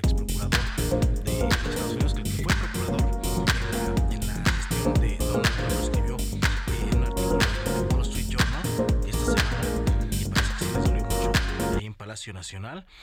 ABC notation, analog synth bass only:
X:1
M:4/4
L:1/16
Q:"Swing 16ths" 1/4=122
K:Bbmix
V:1 name="Analog synth bass" clef=bass
F,, z F,,, F,,, F,, z B,,, B,,, B,, z B,,, B,,, B,,2 B,,, B,,, | G,, z G,,, G,,, G,, z _G,,, G,,, _G,, z G,,, G,,, G,,2 G,,, G,,, | F,, z F,,, F,,, F,, z B,,, B,,, B,, z B,,, B,,, B,,2 B,,, B,,, | G,, z G,,, G,,, G,, z _G,,, G,,, _G,, z G,,, G,,, G,, z G,,, G,,, |
F,, z F,,, F,,, F,, z B,,, B,,, B,, z B,,, B,,, B,,2 B,,, B,,, | G,, z G,,, G,,, G,, z _G,,, G,,, _G,, z G,,, G,,, G,,2 G,,, G,,, |]